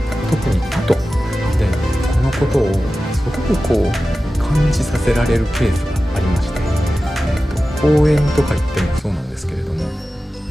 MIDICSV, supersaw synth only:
0, 0, Header, 1, 2, 480
1, 0, Start_track
1, 0, Key_signature, 0, "minor"
1, 0, Tempo, 402685
1, 1824, Time_signature, 4, 2, 24, 8
1, 10721, End_track
2, 0, Start_track
2, 0, Title_t, "Supersaw synth"
2, 0, Program_c, 0, 81
2, 0, Note_on_c, 0, 52, 95
2, 0, Note_on_c, 0, 57, 91
2, 0, Note_on_c, 0, 60, 86
2, 0, Note_on_c, 0, 67, 87
2, 0, Note_on_c, 0, 71, 107
2, 236, Note_off_c, 0, 52, 0
2, 236, Note_off_c, 0, 57, 0
2, 236, Note_off_c, 0, 60, 0
2, 236, Note_off_c, 0, 67, 0
2, 236, Note_off_c, 0, 71, 0
2, 265, Note_on_c, 0, 67, 82
2, 266, Note_on_c, 0, 52, 94
2, 266, Note_on_c, 0, 57, 83
2, 266, Note_on_c, 0, 60, 86
2, 266, Note_on_c, 0, 72, 101
2, 476, Note_off_c, 0, 52, 0
2, 476, Note_off_c, 0, 57, 0
2, 476, Note_off_c, 0, 60, 0
2, 476, Note_off_c, 0, 67, 0
2, 476, Note_off_c, 0, 72, 0
2, 506, Note_on_c, 0, 52, 76
2, 506, Note_on_c, 0, 57, 69
2, 506, Note_on_c, 0, 60, 69
2, 506, Note_on_c, 0, 67, 71
2, 506, Note_on_c, 0, 72, 84
2, 836, Note_off_c, 0, 52, 0
2, 836, Note_off_c, 0, 57, 0
2, 836, Note_off_c, 0, 60, 0
2, 836, Note_off_c, 0, 67, 0
2, 836, Note_off_c, 0, 72, 0
2, 865, Note_on_c, 0, 57, 89
2, 865, Note_on_c, 0, 67, 89
2, 865, Note_on_c, 0, 72, 107
2, 866, Note_on_c, 0, 52, 95
2, 866, Note_on_c, 0, 60, 90
2, 1436, Note_off_c, 0, 52, 0
2, 1436, Note_off_c, 0, 57, 0
2, 1436, Note_off_c, 0, 67, 0
2, 1436, Note_off_c, 0, 72, 0
2, 1437, Note_off_c, 0, 60, 0
2, 1464, Note_on_c, 0, 52, 84
2, 1464, Note_on_c, 0, 57, 77
2, 1464, Note_on_c, 0, 60, 78
2, 1464, Note_on_c, 0, 71, 91
2, 1465, Note_on_c, 0, 67, 75
2, 1795, Note_off_c, 0, 52, 0
2, 1795, Note_off_c, 0, 57, 0
2, 1795, Note_off_c, 0, 60, 0
2, 1795, Note_off_c, 0, 67, 0
2, 1795, Note_off_c, 0, 71, 0
2, 1822, Note_on_c, 0, 67, 89
2, 1822, Note_on_c, 0, 71, 107
2, 1823, Note_on_c, 0, 52, 96
2, 1823, Note_on_c, 0, 57, 86
2, 1823, Note_on_c, 0, 60, 89
2, 2155, Note_off_c, 0, 52, 0
2, 2155, Note_off_c, 0, 57, 0
2, 2155, Note_off_c, 0, 60, 0
2, 2155, Note_off_c, 0, 67, 0
2, 2155, Note_off_c, 0, 71, 0
2, 2184, Note_on_c, 0, 52, 93
2, 2184, Note_on_c, 0, 57, 86
2, 2184, Note_on_c, 0, 60, 84
2, 2184, Note_on_c, 0, 67, 85
2, 2184, Note_on_c, 0, 72, 101
2, 2395, Note_off_c, 0, 52, 0
2, 2395, Note_off_c, 0, 57, 0
2, 2395, Note_off_c, 0, 60, 0
2, 2395, Note_off_c, 0, 67, 0
2, 2395, Note_off_c, 0, 72, 0
2, 2423, Note_on_c, 0, 52, 74
2, 2423, Note_on_c, 0, 57, 69
2, 2423, Note_on_c, 0, 60, 67
2, 2423, Note_on_c, 0, 67, 69
2, 2423, Note_on_c, 0, 72, 82
2, 2754, Note_off_c, 0, 52, 0
2, 2754, Note_off_c, 0, 57, 0
2, 2754, Note_off_c, 0, 60, 0
2, 2754, Note_off_c, 0, 72, 0
2, 2755, Note_off_c, 0, 67, 0
2, 2782, Note_on_c, 0, 52, 95
2, 2782, Note_on_c, 0, 57, 89
2, 2782, Note_on_c, 0, 67, 87
2, 2783, Note_on_c, 0, 60, 90
2, 2783, Note_on_c, 0, 72, 105
2, 3355, Note_off_c, 0, 52, 0
2, 3355, Note_off_c, 0, 57, 0
2, 3355, Note_off_c, 0, 60, 0
2, 3355, Note_off_c, 0, 67, 0
2, 3355, Note_off_c, 0, 72, 0
2, 3383, Note_on_c, 0, 52, 81
2, 3383, Note_on_c, 0, 57, 75
2, 3383, Note_on_c, 0, 60, 78
2, 3383, Note_on_c, 0, 67, 76
2, 3383, Note_on_c, 0, 71, 94
2, 3714, Note_off_c, 0, 60, 0
2, 3715, Note_off_c, 0, 52, 0
2, 3715, Note_off_c, 0, 57, 0
2, 3715, Note_off_c, 0, 67, 0
2, 3715, Note_off_c, 0, 71, 0
2, 3743, Note_on_c, 0, 52, 96
2, 3743, Note_on_c, 0, 59, 86
2, 3743, Note_on_c, 0, 62, 88
2, 3743, Note_on_c, 0, 67, 86
2, 3743, Note_on_c, 0, 71, 108
2, 4075, Note_off_c, 0, 52, 0
2, 4075, Note_off_c, 0, 59, 0
2, 4075, Note_off_c, 0, 62, 0
2, 4075, Note_off_c, 0, 67, 0
2, 4075, Note_off_c, 0, 71, 0
2, 4103, Note_on_c, 0, 62, 85
2, 4103, Note_on_c, 0, 67, 83
2, 4104, Note_on_c, 0, 52, 92
2, 4104, Note_on_c, 0, 59, 86
2, 4104, Note_on_c, 0, 74, 102
2, 4315, Note_off_c, 0, 52, 0
2, 4315, Note_off_c, 0, 59, 0
2, 4315, Note_off_c, 0, 62, 0
2, 4315, Note_off_c, 0, 67, 0
2, 4315, Note_off_c, 0, 74, 0
2, 4344, Note_on_c, 0, 62, 70
2, 4344, Note_on_c, 0, 74, 83
2, 4345, Note_on_c, 0, 52, 75
2, 4345, Note_on_c, 0, 59, 70
2, 4345, Note_on_c, 0, 67, 70
2, 4675, Note_off_c, 0, 52, 0
2, 4675, Note_off_c, 0, 59, 0
2, 4675, Note_off_c, 0, 62, 0
2, 4675, Note_off_c, 0, 67, 0
2, 4675, Note_off_c, 0, 74, 0
2, 4703, Note_on_c, 0, 52, 96
2, 4703, Note_on_c, 0, 59, 88
2, 4703, Note_on_c, 0, 62, 88
2, 4703, Note_on_c, 0, 67, 88
2, 4703, Note_on_c, 0, 74, 104
2, 5275, Note_off_c, 0, 52, 0
2, 5275, Note_off_c, 0, 59, 0
2, 5275, Note_off_c, 0, 62, 0
2, 5275, Note_off_c, 0, 67, 0
2, 5275, Note_off_c, 0, 74, 0
2, 5305, Note_on_c, 0, 62, 74
2, 5305, Note_on_c, 0, 71, 90
2, 5306, Note_on_c, 0, 52, 81
2, 5306, Note_on_c, 0, 59, 78
2, 5306, Note_on_c, 0, 67, 74
2, 5636, Note_off_c, 0, 52, 0
2, 5636, Note_off_c, 0, 59, 0
2, 5636, Note_off_c, 0, 62, 0
2, 5636, Note_off_c, 0, 67, 0
2, 5636, Note_off_c, 0, 71, 0
2, 5664, Note_on_c, 0, 52, 96
2, 5664, Note_on_c, 0, 59, 87
2, 5664, Note_on_c, 0, 62, 88
2, 5664, Note_on_c, 0, 67, 90
2, 5664, Note_on_c, 0, 71, 106
2, 5996, Note_off_c, 0, 52, 0
2, 5996, Note_off_c, 0, 59, 0
2, 5996, Note_off_c, 0, 62, 0
2, 5996, Note_off_c, 0, 67, 0
2, 5996, Note_off_c, 0, 71, 0
2, 6025, Note_on_c, 0, 52, 91
2, 6025, Note_on_c, 0, 62, 84
2, 6025, Note_on_c, 0, 74, 101
2, 6026, Note_on_c, 0, 59, 83
2, 6026, Note_on_c, 0, 67, 83
2, 6236, Note_off_c, 0, 52, 0
2, 6236, Note_off_c, 0, 59, 0
2, 6236, Note_off_c, 0, 62, 0
2, 6236, Note_off_c, 0, 67, 0
2, 6236, Note_off_c, 0, 74, 0
2, 6266, Note_on_c, 0, 59, 70
2, 6266, Note_on_c, 0, 67, 68
2, 6266, Note_on_c, 0, 74, 85
2, 6267, Note_on_c, 0, 52, 76
2, 6267, Note_on_c, 0, 62, 70
2, 6596, Note_off_c, 0, 52, 0
2, 6596, Note_off_c, 0, 59, 0
2, 6596, Note_off_c, 0, 62, 0
2, 6596, Note_off_c, 0, 67, 0
2, 6596, Note_off_c, 0, 74, 0
2, 6625, Note_on_c, 0, 59, 87
2, 6625, Note_on_c, 0, 62, 90
2, 6626, Note_on_c, 0, 52, 95
2, 6626, Note_on_c, 0, 67, 90
2, 6626, Note_on_c, 0, 74, 106
2, 7196, Note_off_c, 0, 59, 0
2, 7196, Note_off_c, 0, 62, 0
2, 7196, Note_off_c, 0, 67, 0
2, 7196, Note_off_c, 0, 74, 0
2, 7197, Note_off_c, 0, 52, 0
2, 7226, Note_on_c, 0, 53, 84
2, 7226, Note_on_c, 0, 60, 76
2, 7226, Note_on_c, 0, 62, 77
2, 7226, Note_on_c, 0, 69, 77
2, 7226, Note_on_c, 0, 72, 90
2, 7556, Note_off_c, 0, 53, 0
2, 7556, Note_off_c, 0, 60, 0
2, 7556, Note_off_c, 0, 62, 0
2, 7556, Note_off_c, 0, 69, 0
2, 7556, Note_off_c, 0, 72, 0
2, 7584, Note_on_c, 0, 72, 104
2, 7585, Note_on_c, 0, 53, 98
2, 7585, Note_on_c, 0, 60, 89
2, 7585, Note_on_c, 0, 62, 87
2, 7585, Note_on_c, 0, 69, 88
2, 7916, Note_off_c, 0, 53, 0
2, 7916, Note_off_c, 0, 60, 0
2, 7916, Note_off_c, 0, 62, 0
2, 7916, Note_off_c, 0, 69, 0
2, 7916, Note_off_c, 0, 72, 0
2, 7945, Note_on_c, 0, 53, 92
2, 7945, Note_on_c, 0, 60, 85
2, 7945, Note_on_c, 0, 62, 84
2, 7945, Note_on_c, 0, 69, 86
2, 7946, Note_on_c, 0, 74, 101
2, 8156, Note_off_c, 0, 53, 0
2, 8156, Note_off_c, 0, 60, 0
2, 8156, Note_off_c, 0, 62, 0
2, 8156, Note_off_c, 0, 69, 0
2, 8156, Note_off_c, 0, 74, 0
2, 8185, Note_on_c, 0, 53, 75
2, 8185, Note_on_c, 0, 60, 68
2, 8185, Note_on_c, 0, 69, 68
2, 8185, Note_on_c, 0, 74, 82
2, 8186, Note_on_c, 0, 62, 69
2, 8515, Note_off_c, 0, 53, 0
2, 8516, Note_off_c, 0, 60, 0
2, 8516, Note_off_c, 0, 62, 0
2, 8516, Note_off_c, 0, 69, 0
2, 8516, Note_off_c, 0, 74, 0
2, 8545, Note_on_c, 0, 60, 88
2, 8545, Note_on_c, 0, 62, 85
2, 8545, Note_on_c, 0, 69, 89
2, 8545, Note_on_c, 0, 74, 105
2, 8546, Note_on_c, 0, 53, 96
2, 9116, Note_off_c, 0, 53, 0
2, 9116, Note_off_c, 0, 60, 0
2, 9116, Note_off_c, 0, 62, 0
2, 9116, Note_off_c, 0, 69, 0
2, 9116, Note_off_c, 0, 74, 0
2, 9145, Note_on_c, 0, 60, 78
2, 9145, Note_on_c, 0, 62, 78
2, 9146, Note_on_c, 0, 53, 86
2, 9146, Note_on_c, 0, 69, 78
2, 9146, Note_on_c, 0, 72, 91
2, 9476, Note_off_c, 0, 53, 0
2, 9476, Note_off_c, 0, 60, 0
2, 9476, Note_off_c, 0, 62, 0
2, 9476, Note_off_c, 0, 69, 0
2, 9476, Note_off_c, 0, 72, 0
2, 9504, Note_on_c, 0, 53, 96
2, 9504, Note_on_c, 0, 60, 86
2, 9504, Note_on_c, 0, 62, 89
2, 9504, Note_on_c, 0, 69, 88
2, 9504, Note_on_c, 0, 72, 106
2, 9836, Note_off_c, 0, 53, 0
2, 9836, Note_off_c, 0, 60, 0
2, 9836, Note_off_c, 0, 62, 0
2, 9836, Note_off_c, 0, 69, 0
2, 9836, Note_off_c, 0, 72, 0
2, 9863, Note_on_c, 0, 60, 84
2, 9863, Note_on_c, 0, 69, 84
2, 9864, Note_on_c, 0, 53, 92
2, 9864, Note_on_c, 0, 62, 83
2, 9864, Note_on_c, 0, 74, 99
2, 10075, Note_off_c, 0, 53, 0
2, 10075, Note_off_c, 0, 60, 0
2, 10075, Note_off_c, 0, 62, 0
2, 10075, Note_off_c, 0, 69, 0
2, 10075, Note_off_c, 0, 74, 0
2, 10104, Note_on_c, 0, 53, 75
2, 10104, Note_on_c, 0, 60, 68
2, 10104, Note_on_c, 0, 62, 71
2, 10104, Note_on_c, 0, 69, 71
2, 10105, Note_on_c, 0, 74, 81
2, 10435, Note_off_c, 0, 53, 0
2, 10435, Note_off_c, 0, 60, 0
2, 10435, Note_off_c, 0, 62, 0
2, 10435, Note_off_c, 0, 69, 0
2, 10435, Note_off_c, 0, 74, 0
2, 10463, Note_on_c, 0, 53, 93
2, 10463, Note_on_c, 0, 60, 90
2, 10463, Note_on_c, 0, 62, 88
2, 10463, Note_on_c, 0, 69, 87
2, 10464, Note_on_c, 0, 74, 105
2, 10721, Note_off_c, 0, 53, 0
2, 10721, Note_off_c, 0, 60, 0
2, 10721, Note_off_c, 0, 62, 0
2, 10721, Note_off_c, 0, 69, 0
2, 10721, Note_off_c, 0, 74, 0
2, 10721, End_track
0, 0, End_of_file